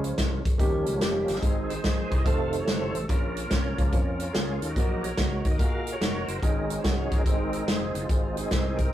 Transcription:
Already playing: C#2 C#3 F3 G#3 C#4
0.04 C5 F5, closed hi-hat
0.18 C2 A#4 D#5, kick, snare, closed hi-hat
0.45 A#1 G#4 C#5, kick, closed hi-hat
0.58 D#2 D#3 F3 G3 A#3 C#4 D#4 G4, kick, closed hi-hat
0.86 C#2, closed hi-hat
1.00 F1 A#3 C#4 D#4 G4, snare, closed hi-hat
1.28 G1, snare, closed hi-hat
1.35 C4 D#4 G#4, snare
1.42 G#1 G#2 D#3 G#3 C4 D#4 G#4, kick, closed hi-hat
1.69 D#4 G#4 C5, closed hi-hat
1.83 A#1 G#3 C4 D#4 G#4, kick, snare, closed hi-hat
2.07 B4 C5
2.12 C2, kick, closed hi-hat
2.18 D#5
2.25 F1 C3 D#3 A3 C4 D#4 F4 A4 C5 F5, kick, closed hi-hat
2.53 closed hi-hat
2.60 A4 C#5
2.68 F#1 C4 D#4 F4 C5, snare, closed hi-hat
2.94 A1 C5, closed hi-hat
3.08 A#1 A#2 A#3 C#4 F4 A#4, kick, closed hi-hat
3.37 closed hi-hat
3.50 C2 A#3 C#4 F4 A#4 C#5, kick, snare, closed hi-hat
3.77 C#2 F3 A#3 C#4, kick, closed hi-hat
3.84 A#4
3.91 F2 A#3 C#4 F4 A#4 C#5, kick, closed hi-hat
4.20 closed hi-hat
4.33 C#2 A#3 C#4 F4 G#4 A#4, snare, closed hi-hat
4.61 D#2 A4, closed hi-hat
4.67 D#4 F#4 A#4
4.75 A#1 A#2 F#3 A#3 D#4 F#4 A#4, kick, closed hi-hat
5.01 F#4 A#4 C#5, closed hi-hat
5.17 C#2 A#3 D#4 F#4 C#5, kick, snare, closed hi-hat
5.44 D#2 C#5, kick, closed hi-hat
5.51 D#5
5.58 A#2 A#3 D#4 F#4 G#4 A#4 F5, kick, closed hi-hat
5.87 closed hi-hat
5.92 F#4 A#4 C#5
6.00 F1 A#3 D#4 F#4 A#4, snare, closed hi-hat
6.26 F#1 C5, closed hi-hat
6.40 G#1 G#2 D#3 G#3 C#4 D#4 G#4 A#4, kick, closed hi-hat
6.70 closed hi-hat
6.79 G#3 C#4 C5 C#5
6.84 C2 D#4 F#4 G#4, kick, snare, closed hi-hat
7.12 A#1, kick, closed hi-hat
7.16 A#4
7.24 G#1 G#2 D#3 G#3 C4 D#4 G#4 A#4, kick, closed hi-hat
7.53 closed hi-hat
7.67 F1 G#3 C4 D#4 G#4 A#4, snare, closed hi-hat
7.95 F#1, closed hi-hat
8.01 G#3 C4 F4
8.08 G#1 G#3 C4 D#4 G#4, kick, closed hi-hat
8.36 D#3 G#3 C4 D#4 G#4, closed hi-hat
8.51 C2 G#3 C4 D#4 A#4, kick, snare, closed hi-hat
8.77 A#4, kick, closed hi-hat

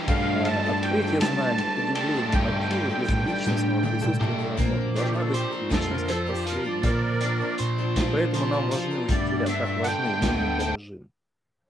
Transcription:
0.07 G2 D3 G3 A3 D4 G4 A4 F5, kick, ride
0.45 G3 D4 G4 A4 A5, ride
0.65 G3 D4 G4 A4
0.83 G5, ride
1.02 G3 D4 G4 A4
1.20 G2 D3 G3 D4 G4 A4 A5, snare, ride
1.58 G3 D4 G4 A4, ride
1.77 G3 D4 G4 A4
1.95 G3 A3 D4 G4 A5, ride
2.15 G3 D4 G4 A4
2.32 G2 D3 G3 A3 D4 G4 A4 G5, kick, ride
2.70 G3 D4 G4 A4, ride
2.90 G3 D4 G4 A4
3.08 A2, kick, ride
3.28 G3 D4 G4 A4
3.46 G2 A2 D3 G3 D4 G4 A4, snare
3.83 G3 D4 G4 A4, high tom
4.01 G3 D4 G4 A4, mid tom
4.20 G3 A3 D4 G4, mid tom
4.39 G3 D4 G4 A4
4.57 A#2 D3 F3 A#3 C4 D4 A#4, kick, closed hi-hat
4.96 F3 C4 D4 G4 A#4, closed hi-hat
5.13 F3 C4 D4 A4 A#4
5.33 G4 C5, closed hi-hat
5.51 F3 C4 D4 A#4
5.70 F2 A#2 D3 F3 C4 D4 F4 A4 A#4, kick, snare, closed hi-hat
5.90 A#4
6.08 F3 C4 D4 A4 A#4 C5, closed hi-hat
6.26 F3 C4 D4 G4 A#4
6.46 F4 A#4, closed hi-hat
6.64 F3 C4 D4 A#4 D5
6.83 A#2 D3 F3 A#3 C4 D4 A#4 D5, kick, closed hi-hat
7.21 F3 C4 D4 A#4, closed hi-hat
7.40 F3 C4 D4 A#4
7.58 A#2 C5, closed hi-hat
7.78 F3 C4 D4 A#4
7.96 A#2 D3 F3 C4 D4 F4 A#4, kick, snare, closed hi-hat
8.34 F3 C4 D4 A#4 C5, closed hi-hat
8.52 F3 C4 D4 A#4
8.71 F4, closed hi-hat
8.90 F3 C4 D4 A#4
9.09 G2 D3 G3 A3 B3 D4 G4 D5, kick, closed hi-hat
9.46 A3 B3 D4 G4 E5, closed hi-hat
9.65 A3 B3 D4 G4
9.83 A4 F#5, closed hi-hat
9.87 G5
10.04 A3 B3 D4 G4
10.21 D2 G2 D3 A3 B3 D4 G4, kick, snare, closed hi-hat
10.59 A3 B3 D4 G4 A4, closed hi-hat

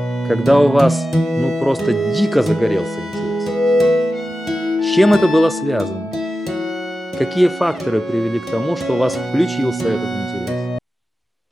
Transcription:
Already playing: B2 F#3 B4
0.46 F#3
0.79 E3 D#5
1.13 E3 E5
1.79 G#3 E5
2.46 E3 B4
3.13 G#3
3.46 B3 E5
3.80 A3
4.15 F#5
4.47 E4
4.82 A5
5.13 A3
5.80 E4
6.13 E4 E5
6.46 F#3 F#5
7.13 C#4 F#5
7.80 F#3 C#5
8.47 C#4
8.81 C#4 E5
9.13 B2 F#5
9.80 F#3 F#5
10.47 B2 D#5

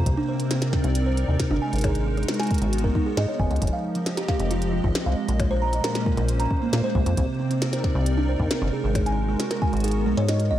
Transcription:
Already playing: C3 A#3 C5
0.06 C2, kick, closed hi-hat
0.17 C4 D4 A#4
0.28 C5
0.40 closed hi-hat
0.51 C4, cross-stick, snare, closed hi-hat
0.62 D#4 D5, snare, closed hi-hat
0.73 C4, kick, cross-stick, snare
0.84 C2 C4, closed hi-hat
0.95 closed hi-hat
1.06 C5
1.17 closed hi-hat
1.29 D#2 C3
1.40 kick, snare, closed hi-hat
1.51 G1 D4, cross-stick
1.62 G#3 G#5
1.73 G#1, closed hi-hat
1.76 closed hi-hat
1.78 closed hi-hat
1.81 closed hi-hat
1.84 G#4, kick, closed hi-hat, percussion blips
1.95 closed hi-hat
2.06 G#4
2.17 G#4, cross-stick, closed hi-hat
2.23 F#4, closed hi-hat
2.28 cross-stick, snare, closed hi-hat
2.34 closed hi-hat
2.40 G#5, snare, closed hi-hat
2.43 closed hi-hat
2.47 closed hi-hat
2.51 B3, kick, closed hi-hat
2.54 closed hi-hat
2.58 closed hi-hat
2.62 G#1 G#3, closed hi-hat
2.73 closed hi-hat
2.78 closed hi-hat
2.84 A#4, kick
2.95 D#4, kick
3.06 G#4
3.17 G#2 D#5, snare
3.28 C#5
3.40 F#1 G#5, kick
3.51 C#2 D#5, closed hi-hat
3.56 closed hi-hat
3.62 F1 F3, kick, closed hi-hat
3.67 closed hi-hat
3.73 F5
3.86 D#5
3.94 F3 C4 G4, closed hi-hat
4.06 cross-stick, snare, closed hi-hat
4.11 G#3
4.17 G4, snare, closed hi-hat
4.28 F5, kick, cross-stick, snare
4.40 F1, closed hi-hat
4.51 F4, closed hi-hat
4.62 closed hi-hat
4.73 F4
4.84 G#1 F4, kick
4.95 snare, closed hi-hat
5.06 C2 F5
5.29 A#1 F3, closed hi-hat
5.40 A#2, kick, closed hi-hat, percussion blips
5.51 C5
5.62 A#3 A#5
5.73 cross-stick, closed hi-hat
5.84 C#4 A#4, cross-stick, snare, closed hi-hat
5.95 snare, closed hi-hat
6.06 A#4 C5, kick
6.17 A#1 A#4, closed hi-hat
6.29 closed hi-hat
6.40 A#5, closed hi-hat
6.51 kick
6.62 A#3
6.73 A#2, snare, closed hi-hat
6.84 C5
6.95 C2 C3 C5, kick
7.06 F2, closed hi-hat
7.17 C2 C4, kick, closed hi-hat
7.29 C4
7.40 C4
7.51 C4, closed hi-hat
7.56 A#4
7.62 D#4, cross-stick, snare, closed hi-hat
7.73 C5 D5, snare, closed hi-hat
7.84 kick, cross-stick, snare
7.95 C2 C3
8.06 closed hi-hat
8.17 D4
8.29 C5
8.40 D#2, kick
8.51 C4, snare, closed hi-hat
8.62 G1, cross-stick
8.73 G#3 G#4
8.84 G#1 G#4
8.95 kick, closed hi-hat, percussion blips
9.06 G#5, closed hi-hat
9.17 F#4
9.29 G#3, cross-stick
9.40 cross-stick, snare, closed hi-hat
9.51 A#4, snare, closed hi-hat
9.62 B3 G#5, kick
9.73 G#1, closed hi-hat
9.77 closed hi-hat
9.80 G#4, closed hi-hat
9.84 closed hi-hat
9.88 closed hi-hat
9.91 closed hi-hat
10.06 B1 G#3
10.17 G#2 C#5, closed hi-hat
10.28 D#5, snare, closed hi-hat
10.40 closed hi-hat
10.51 G#1 D#5

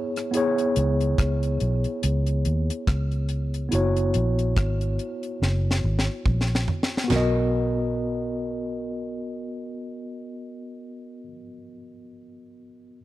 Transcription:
Already playing: B3 E4 G#4 C#5
0.16 cross-stick, closed hi-hat
0.31 B3 E4, closed hi-hat
0.35 G#4 C#5
0.58 closed hi-hat
0.76 C#2, closed hi-hat
1.01 closed hi-hat
1.18 C#2, kick, cross-stick, closed hi-hat
1.43 closed hi-hat
1.60 B1, closed hi-hat
1.84 closed hi-hat
2.03 C#2, closed hi-hat
2.26 closed hi-hat
2.45 D#2, closed hi-hat
2.70 closed hi-hat
2.87 C#2, kick, cross-stick, closed hi-hat
3.11 closed hi-hat
3.29 closed hi-hat
3.54 closed hi-hat
3.69 F#1 B3 E4, closed hi-hat
3.73 F#4 C#5
3.96 closed hi-hat
4.14 A#1, closed hi-hat
4.39 closed hi-hat
4.57 G#1, kick, cross-stick, closed hi-hat
4.81 closed hi-hat
4.99 closed hi-hat
5.23 closed hi-hat
5.42 F#1, snare
5.71 snare
5.84 G#1
5.99 snare
6.26 A#1, kick, mid tom
6.41 snare
6.55 snare
6.68 floor tom
6.83 snare
6.97 snare
7.04 B3
7.08 B1 F#4 A#4, snare, floor tom, china
7.16 D#5

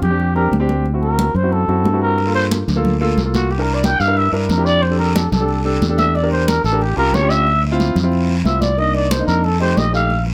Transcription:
0.02 F2 G4, high conga, low conga
0.10 C4 D4 G4
0.20 high conga
0.35 C4 D4 G4 A#4, high conga
0.51 D2, high conga
0.60 C4 D4 G4
0.69 high conga
0.85 high conga
0.93 C4 E4 F#4
1.02 A#4, high conga
1.19 high conga
1.34 F#2 C5, high conga
1.43 C4 E4 F#4
1.52 A4, high conga
1.68 F#2 C4 E4 F#4, high conga
1.84 G2, high conga
1.93 C4 E4 F#4
2.02 A#4
2.18 high conga, long guiro
2.26 A#3 F4 A4
2.35 C5, high conga
2.51 high conga, short guiro
2.68 D2, high conga, low conga, short guiro
2.76 A#3 F4 A4
2.85 high conga, low conga, long guiro
3.01 A#3 F4 A4, high conga
3.17 C2, high conga, short guiro
3.25 A#3 F4 A4
3.34 F#4, high conga, short guiro
3.51 G4, high conga, long guiro
3.58 D4 E4 A#4
3.68 high conga
3.74 D5
3.83 G5, high conga, short guiro
4.00 G2 F5, high conga, short guiro
4.07 D4 E4 A#4
4.17 E5, high conga, long guiro
4.32 G2 D4 E4 G4 A#4, high conga
4.49 F2 A#4, high conga, short guiro
4.57 D4 E4 G4
4.66 D5, short guiro
4.82 C5, high conga, long guiro
4.90 D4 G4 A4
4.98 A#4, high conga
5.16 A4, high conga, short guiro
5.32 C2 A4, high conga, low conga, short guiro
5.40 D4 G4 A4
5.48 high conga, long guiro
5.65 D4 G4 A4, high conga
5.81 E2, high conga, short guiro
5.89 D4 G4 A4
5.98 E5, high conga, short guiro
6.15 D5, high conga, long guiro
6.23 D4 G4 A#4
6.31 C5, high conga
6.48 A#4, high conga, short guiro
6.64 A1 A4, high conga, short guiro
6.72 D4 G4 A#4
6.81 G4, high conga, long guiro
6.96 C2 C#4 F4 G4 A#4, high conga
7.13 D2 C#5, high conga, short guiro
7.22 C#4 F4 G4
7.30 E5, short guiro
7.47 high conga, long guiro
7.64 high conga
7.71 C4 E4 F4
7.80 high conga, short guiro
7.95 F2, high conga, low conga, short guiro
8.03 C4 E4 F4
8.12 high conga, long guiro
8.28 high conga
8.44 C2 C4 E4 F4 E5, high conga, short guiro
8.61 D5, high conga, short guiro
8.77 A#3 D4 D#4 D#5, high conga, long guiro
8.95 D5, high conga
9.11 C5, high conga, short guiro
9.19 A#3 D4 D#4
9.27 F2 A#4, short guiro
9.44 A4, high conga, long guiro
9.59 A3 D#4 G4 C5, high conga
9.77 A#1 D#5, high conga, short guiro
9.93 A3 D#4 G4 F5, short guiro
10.10 high conga, long guiro
10.27 high conga

